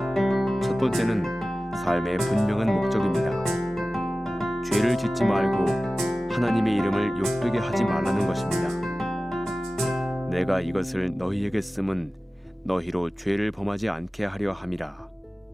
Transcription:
Already playing: kora C3 C4 D4 E4 G4 A4
0.00 kora F4
0.16 kora G3
0.30 kora G4
0.47 kora C4
0.61 kora C3, shaker
0.79 kora A4
0.93 kora F3, shaker
1.24 kora C5
1.41 kora C4
1.73 kora F4
1.87 kora F4
2.19 kora C3 E4, shaker
2.36 kora D4, shaker
2.67 kora G3
2.82 kora G4
3.00 kora C4
3.14 kora C3, shaker
3.32 kora A4
3.45 kora F3, shaker
3.77 kora C5
3.94 kora C4
4.26 kora F4
4.40 kora F4
4.71 kora C3 E4, shaker
4.89 shaker
5.04 kora F4
5.20 kora G3
5.35 kora G4
5.53 kora C4
5.67 kora C3, shaker
5.84 kora A4
5.98 kora F3, shaker
6.30 kora C5
6.47 kora C4
6.79 kora F4
6.93 kora F4
7.24 kora C3, shaker
7.41 kora D4
7.56 kora F4
7.73 kora G3
7.88 kora G4
8.05 kora C4, shaker
8.19 kora C3, shaker
8.37 kora A4, shaker
8.51 kora F3, shaker
8.69 shaker
8.83 kora C5
9.00 kora C4
9.32 kora F4
9.47 kora F4, shaker
9.64 shaker
9.78 kora C3, shaker
9.82 kora C4 C5

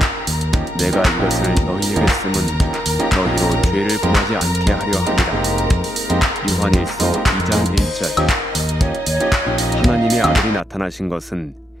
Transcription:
Already playing: violin section A#4 A#5
0.01 kick, clap, closed hi-hat
0.27 fingered electric bass D#2, open hi-hat
0.41 closed hi-hat
0.53 grand piano F3 A#3 C#4 D#4 G4, kick, closed hi-hat
0.67 closed hi-hat
0.79 fingered electric bass D#2, open hi-hat
0.92 grand piano F3 A#3 C#4 D#4 G4, closed hi-hat
1.05 kick, clap, closed hi-hat
1.17 fingered electric bass A#1, grand piano F3 A#3 C#4 D#4 G4
1.31 open hi-hat
1.44 closed hi-hat
1.57 fingered electric bass D#2, kick, closed hi-hat
1.82 open hi-hat
1.96 fingered electric bass D#2, grand piano F3 A#3 C#4 D#4 G4, closed hi-hat
2.08 kick, clap, closed hi-hat
2.34 fingered electric bass D#2, open hi-hat
2.48 closed hi-hat
2.60 grand piano F3 A#3 C#4 D#4 G4, kick, closed hi-hat
2.74 clap, closed hi-hat
2.86 fingered electric bass D#2, open hi-hat
2.99 grand piano F3 A#3 C#4 D#4 G4, closed hi-hat
3.12 kick, clap, closed hi-hat
3.25 fingered electric bass A#1, grand piano F3 A#3 C#4 D#4 G4
3.38 open hi-hat
3.52 closed hi-hat
3.63 fingered electric bass F2, kick, closed hi-hat
3.89 open hi-hat
4.02 fingered electric bass F2, grand piano G#3 A#3 C4 D#4 G4, closed hi-hat
4.15 kick, clap, closed hi-hat
4.41 fingered electric bass F2, open hi-hat
4.55 closed hi-hat
4.67 grand piano G#3 A#3 C4 D#4 G4, kick, closed hi-hat
4.81 closed hi-hat
4.93 fingered electric bass F2, open hi-hat
5.06 grand piano G#3 A#3 C4 D#4 G4, closed hi-hat
5.18 kick, clap, closed hi-hat
5.31 fingered electric bass F1, grand piano G#3 A#3 C4 D#4 G4
5.44 open hi-hat
5.58 closed hi-hat
5.70 fingered electric bass F2, kick, closed hi-hat
5.84 open hi-hat
5.96 open hi-hat
6.09 fingered electric bass F2, grand piano G#3 A#3 C4 D#4 G4, closed hi-hat
6.22 kick, clap, closed hi-hat
6.36 closed hi-hat
6.48 fingered electric bass F2, open hi-hat
6.62 closed hi-hat
6.73 grand piano G#3 A#3 C4 D#4 G4, kick, closed hi-hat
6.88 clap, closed hi-hat
6.99 fingered electric bass F2, grand piano G#3 A#3 C4 D#4 F4, open hi-hat
7.13 grand piano G#3 A#3 C4 D#4 G4, closed hi-hat
7.26 kick, clap, closed hi-hat
7.39 fingered electric bass F2, closed hi-hat
7.51 grand piano G#3 A#3 C4 D#4 G#4, open hi-hat
7.66 closed hi-hat
7.77 fingered electric bass D#2, violin section D#4 D#5, flute C5, kick, closed hi-hat, crash
8.04 open hi-hat
8.17 fingered electric bass D#2, grand piano F3 A#3 C#4 D#4 G4, closed hi-hat, high woodblock
8.29 flute A#4, kick, clap, closed hi-hat
8.55 fingered electric bass D#2, open hi-hat
8.69 closed hi-hat
8.81 grand piano F3 A#3 C#4 D#4 G4, flute C#5, kick, closed hi-hat
8.95 closed hi-hat
9.06 fingered electric bass D#2, flute C#5, open hi-hat
9.20 grand piano F3 A#3 C#4 D#4 G4, closed hi-hat
9.32 kick, clap, closed hi-hat
9.45 fingered electric bass A#1, grand piano F3 A#3 C#4 D#4 G4
9.58 flute D#5, open hi-hat
9.72 closed hi-hat
9.84 fingered electric bass D#2, flute F5, kick, closed hi-hat
10.10 open hi-hat
10.23 fingered electric bass D#2, grand piano F3 A#3 C#4 D#4 G4, closed hi-hat, high woodblock
10.36 kick, clap, closed hi-hat

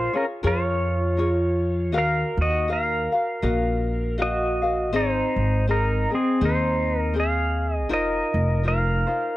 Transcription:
Already playing: pedal steel guitar F4 C5, ukulele F4 G#4 A#4
0.13 pedal steel guitar C#4 A#4, ukulele F4 G#4 C#5
0.43 upright bass F2, ukulele F4 G#4 A#4 C#5, pedal steel guitar F4
0.47 pedal steel guitar C#5
1.17 ukulele F4 G#4 A#4 C#5
1.92 upright bass D#2, ukulele F#4 A#4 D#5 F5
1.98 pedal steel guitar A#4 F5
2.37 upright bass D#2, pedal steel guitar F#4
2.42 pedal steel guitar D#5
2.68 ukulele F#4 A#4 D#5 F5
2.72 pedal steel guitar A#4 F5
3.12 ukulele F#4 A#4 F5
3.42 upright bass A#1, ukulele F#4 A#4 D#5 F5
4.18 ukulele F#4 A#4 D#5 F5, pedal steel guitar F#4
4.22 pedal steel guitar D#5
4.62 ukulele F#4 A#4 F5
4.92 upright bass G#1, ukulele C4 G#4 C5 D#5, pedal steel guitar C5
4.96 pedal steel guitar D#4
5.36 upright bass G#1
5.67 ukulele C4 G#4 C5 D#5, pedal steel guitar D#4 A#4
6.10 ukulele C4 G#4 D#5
6.14 pedal steel guitar C4 G#4
6.41 upright bass D#2, ukulele C4 G#4 C5 D#5
6.45 pedal steel guitar D#4 C5
7.00 pedal steel guitar A#4
7.14 ukulele C4 G#4 C5 D#5
7.19 pedal steel guitar G#4 F5
7.75 pedal steel guitar D#5
7.89 upright bass F1, ukulele D#4 F4 A#4 C5
7.93 pedal steel guitar A#4 D#5
8.34 upright bass F1
8.63 ukulele D#4 F4 A#4 C5
8.68 pedal steel guitar A#4 F5
9.07 ukulele D#4 F4 C5

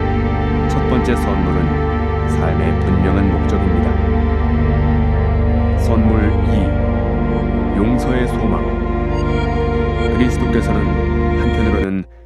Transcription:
Already playing: synth drone G1 D2, cello section D3 A#3 G4 A4
5.20 synth texture A#4
6.79 cello section F4
9.27 cello section A#4

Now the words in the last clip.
첫 번째 선물은 삶의 분명한 목적입니다. 선물 2. 용서의 소망. 그리스도께서는 한편으로는